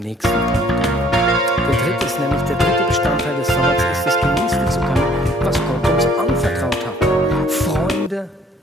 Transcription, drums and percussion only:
0.25 cajon bass loud
0.54 cajon bass medium
0.84 cajon slap loud
1.13 cajon bass medium
1.43 cajon slap soft
1.72 cajon bass medium
2.01 cajon slap loud
2.60 cajon bass loud
2.90 cajon bass medium
3.19 cajon slap loud
3.49 cajon bass medium
3.78 cajon bass medium
4.08 cajon slap soft
4.37 cajon slap loud
4.66 cajon bass medium
4.96 cajon bass loud
5.25 cajon bass medium
5.55 cajon slap loud
5.84 cajon bass medium
6.14 cajon slap soft
6.43 cajon bass medium
6.72 cajon slap loud
7.02 cajon bass loud
7.31 cajon slap soft
7.61 cajon bass medium
7.90 cajon slap loud

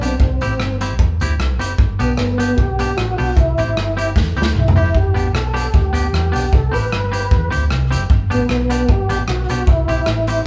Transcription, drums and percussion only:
0.01 closed hi-hat medium
0.01 tambourine medium
0.20 kick loud
0.41 closed hi-hat medium
0.41 tambourine medium
0.60 cross-stick loud
0.81 closed hi-hat medium
0.81 tambourine medium
0.99 kick loud
1.20 closed hi-hat loud
1.20 tambourine medium
1.40 cross-stick loud
1.59 closed hi-hat loud
1.59 tambourine medium
1.78 kick loud
2.00 closed hi-hat medium
2.00 tambourine medium
2.17 cross-stick loud
2.40 closed hi-hat loud
2.40 tambourine medium
2.58 kick loud
2.79 closed hi-hat medium
2.79 tambourine medium
2.98 cross-stick loud
3.18 open hi-hat medium
3.18 tambourine medium
3.36 kick loud
3.36 hi-hat pedal medium
3.58 closed hi-hat medium
3.58 tambourine medium
3.77 cross-stick loud
3.98 closed hi-hat medium
3.98 tambourine medium
4.16 kick loud
4.16 snare medium
4.36 tambourine medium
4.42 snare medium
4.55 mid tom medium
4.68 floor tom loud
4.76 tambourine medium
4.95 kick medium
5.16 closed hi-hat medium
5.16 tambourine medium
5.35 cross-stick loud
5.56 closed hi-hat loud
5.56 tambourine medium
5.74 kick loud
5.94 closed hi-hat loud
5.94 tambourine medium
6.14 cross-stick loud
6.34 closed hi-hat loud
6.34 tambourine medium
6.53 kick loud
6.74 closed hi-hat medium
6.74 tambourine medium
6.92 cross-stick loud
7.13 closed hi-hat loud
7.13 tambourine medium
7.31 kick loud
7.52 closed hi-hat loud
7.52 tambourine medium
7.70 cross-stick loud
7.92 closed hi-hat loud
7.92 tambourine medium
8.10 kick loud
8.31 closed hi-hat medium
8.31 tambourine medium
8.49 cross-stick loud
8.70 closed hi-hat loud
8.70 tambourine medium
8.89 kick loud
9.09 closed hi-hat loud
9.09 tambourine medium
9.28 cross-stick loud
9.49 closed hi-hat loud
9.49 tambourine medium
9.67 kick loud
9.89 closed hi-hat medium
9.89 tambourine medium
10.06 cross-stick loud
10.27 closed hi-hat loud
10.27 tambourine medium

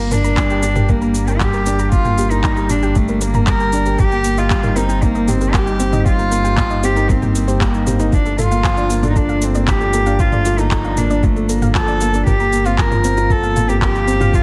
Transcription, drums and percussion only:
0.11 mid tom medium
0.11 shaker medium
0.24 shaker soft
0.37 kick loud
0.37 clap medium
0.37 shaker soft
0.50 shaker soft
0.63 shaker medium
0.76 mid tom medium
0.76 shaker soft
0.89 kick loud
0.89 shaker soft
1.02 shaker soft
1.14 shaker medium
1.27 shaker soft
1.40 kick medium
1.40 clap medium
1.40 mid tom medium
1.40 shaker soft
1.53 shaker soft
1.66 shaker medium
1.79 shaker soft
1.92 kick loud
1.92 shaker soft
2.05 mid tom medium
2.05 shaker soft
2.18 shaker medium
2.31 shaker soft
2.44 kick loud
2.44 clap loud
2.44 shaker soft
2.57 shaker soft
2.69 mid tom medium
2.69 shaker medium
2.83 shaker soft
2.95 kick loud
2.95 shaker soft
3.08 shaker soft
3.21 shaker medium
3.34 mid tom medium
3.34 shaker soft
3.47 kick loud
3.47 clap loud
3.47 shaker soft
3.60 shaker soft
3.72 shaker medium
3.86 shaker soft
3.99 kick loud
3.99 mid tom medium
3.99 shaker soft
4.12 shaker soft
4.24 shaker medium
4.38 shaker soft
4.50 kick loud
4.50 clap medium
4.50 shaker soft
4.63 mid tom medium
4.63 shaker soft
4.76 shaker medium
4.89 shaker soft
5.02 kick loud
5.02 shaker soft
5.15 shaker soft
5.28 mid tom medium
5.28 shaker medium
5.41 shaker soft
5.54 kick loud
5.54 clap medium
5.54 shaker soft
5.67 shaker soft
5.80 shaker medium
5.93 mid tom medium
5.93 shaker soft
6.06 kick loud
6.06 shaker soft
6.19 shaker soft
6.32 shaker medium
6.45 shaker soft
6.57 kick loud
6.57 clap medium
6.57 mid tom medium
6.57 shaker soft
6.70 shaker soft
6.83 shaker medium
6.96 shaker soft
7.09 kick loud
7.09 shaker soft
7.22 mid tom medium
7.22 shaker soft
7.35 shaker medium
7.48 shaker soft
7.61 kick medium
7.61 clap medium
7.61 shaker soft
7.74 shaker soft
7.87 mid tom medium
7.87 shaker medium
7.99 shaker soft
8.12 kick loud
8.12 shaker soft
8.26 shaker soft
8.38 mid tom medium
8.38 shaker medium
8.52 shaker soft
8.64 kick loud
8.64 clap medium
8.64 shaker soft
8.77 shaker soft
8.90 shaker medium
9.03 mid tom medium
9.03 shaker soft
9.16 kick loud
9.16 shaker soft
9.29 shaker soft
9.42 shaker medium
9.55 shaker soft
9.68 kick loud
9.68 clap medium
9.68 mid tom medium
9.68 shaker soft
9.81 shaker soft
9.93 shaker medium
10.06 shaker soft
10.19 kick loud
10.19 shaker soft
10.32 mid tom medium
10.32 shaker soft
10.45 shaker medium
10.58 shaker soft
10.71 kick loud
10.71 clap medium
10.71 shaker soft
10.84 shaker soft
10.97 mid tom medium
10.97 shaker medium
11.10 shaker soft
11.23 kick loud
11.23 shaker soft
11.36 shaker soft
11.49 shaker medium
11.62 mid tom medium
11.62 shaker soft
11.75 kick medium
11.75 clap medium
11.75 shaker soft
11.88 shaker soft
12.01 shaker medium
12.14 shaker soft
12.27 kick medium
12.27 mid tom medium
12.27 shaker soft
12.40 shaker soft
12.53 shaker medium
12.65 shaker soft
12.78 kick loud
12.78 clap medium
12.78 shaker soft
12.91 mid tom medium
12.91 shaker soft
13.04 shaker medium
13.17 shaker soft
13.30 kick medium
13.30 shaker soft
13.43 shaker soft
13.56 mid tom medium
13.56 shaker medium
13.69 shaker soft
13.82 kick loud
13.82 clap medium
13.82 shaker soft
13.95 shaker soft
14.08 shaker medium
14.21 mid tom medium
14.21 shaker soft
14.33 kick loud
14.33 shaker soft

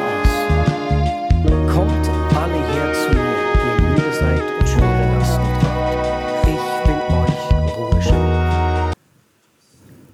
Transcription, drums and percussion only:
0.08 closed hi-hat soft
0.25 kick medium
0.25 closed hi-hat medium
0.49 closed hi-hat medium
0.66 snare loud
0.66 closed hi-hat medium
0.89 closed hi-hat soft
1.06 closed hi-hat medium
1.30 kick loud
1.30 closed hi-hat medium
1.48 kick loud
1.48 closed hi-hat medium
1.72 closed hi-hat soft
1.89 snare soft
1.89 closed hi-hat medium
2.13 closed hi-hat medium
2.30 snare loud
2.30 closed hi-hat medium
2.55 closed hi-hat soft
2.73 closed hi-hat medium
2.97 closed hi-hat medium
3.13 kick medium
3.13 closed hi-hat medium
3.37 closed hi-hat soft
3.55 kick medium
3.55 closed hi-hat medium
3.79 kick loud
3.79 closed hi-hat medium
3.96 snare loud
3.96 closed hi-hat loud
4.36 closed hi-hat medium
4.61 kick medium
4.61 closed hi-hat medium
4.79 kick loud
4.79 closed hi-hat medium
5.02 closed hi-hat soft
5.20 snare soft
5.20 closed hi-hat medium
5.44 closed hi-hat medium
5.60 snare loud
5.60 closed hi-hat medium
5.86 closed hi-hat soft
6.04 closed hi-hat medium
6.28 closed hi-hat medium
6.44 kick loud
6.44 closed hi-hat medium
6.68 closed hi-hat soft
6.85 kick medium
6.85 closed hi-hat medium
7.10 closed hi-hat medium
7.27 snare loud
7.27 closed hi-hat loud
7.51 kick loud
7.68 closed hi-hat medium
7.92 kick loud
7.92 closed hi-hat medium
8.10 kick loud
8.10 closed hi-hat medium
8.34 closed hi-hat soft
8.51 snare soft
8.51 closed hi-hat medium
8.76 closed hi-hat medium

